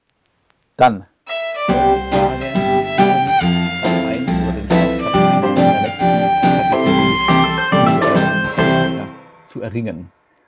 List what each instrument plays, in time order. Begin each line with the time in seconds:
1.28 fiddle E5
1.56 fiddle D5
1.68 upright bass C2, steel-string acoustic guitar C3 G3 B3 E4 G4, fiddle C5, kick, ride
2.11 steel-string acoustic guitar C3 G3 B3 E4 G4, snare, hi-hat pedal, ride
2.41 fiddle E5
2.54 upright bass G1, steel-string acoustic guitar C3 G3 B3 E4 G4, kick, ride
2.84 fiddle E5
2.98 steel-string acoustic guitar C3 G3 B3 E4 G4, fiddle G5, snare, hi-hat pedal, ride
3.26 fiddle G5, kick, ride
3.40 upright bass F2, steel-string acoustic guitar F3 C4 E4 A4, fiddle F5, kick, ride
3.84 steel-string acoustic guitar F3 C4 E4 A4, upright piano C4 E4 F4 A4 C5, snare, hi-hat pedal, ride
4.13 ride
4.27 upright bass C2, steel-string acoustic guitar F3 C4 E4 A4, kick, ride
4.70 steel-string acoustic guitar F3 C4 E4 A4, upright piano C4 E4 F4 A4 B4, fiddle E5, snare, hi-hat pedal, ride
4.99 fiddle D5, ride
5.13 upright bass G2, steel-string acoustic guitar C3 F3 C4 D4 G4, kick, ride
5.42 upright piano C4 D4 F4 G4 C5, fiddle C5
5.56 steel-string acoustic guitar C3 F3 C4 D4 G4, fiddle G5, snare, hi-hat pedal, ride
5.86 fiddle F5, ride
5.99 upright bass D2, steel-string acoustic guitar C3 F3 C4 D4 G4, fiddle G5, kick, ride
6.42 steel-string acoustic guitar C3 F3 C4 D4 G4, snare, hi-hat pedal, ride
6.72 upright piano C4 E4 G4 A4 C5, fiddle C6, ride
6.86 upright bass C2, steel-string acoustic guitar C3 E3 G3 C4 E4 A4, kick, ride
7.28 steel-string acoustic guitar C3 E3 G3 C4 E4 A4, pedal steel guitar G4, snare, hi-hat pedal, ride
7.44 pedal steel guitar A4
7.58 pedal steel guitar C5
7.71 upright bass G1, steel-string acoustic guitar C3 E3 G3 C4 E4 A4, pedal steel guitar D5
7.86 pedal steel guitar E5, snare
8.01 upright piano C4 E4 G4 A4 C5, pedal steel guitar D5, snare
8.14 steel-string acoustic guitar C3 E3 G3 C4 E4 A4, pedal steel guitar C5, snare, hi-hat pedal
8.44 kick, crash
8.57 upright bass C2, steel-string acoustic guitar C3 E3 G3 C4 E4 A4, upright piano C4 E4 G4 A4 C5, pedal steel guitar C5, fiddle C6, kick, crash